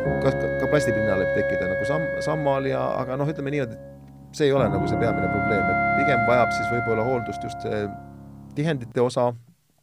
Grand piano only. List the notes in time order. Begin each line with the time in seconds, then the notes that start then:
0.05 C#2 G#3 F4 G#4
4.58 C#2
4.66 G#2
4.75 F3
4.84 G#3
4.93 C#4
5.01 F4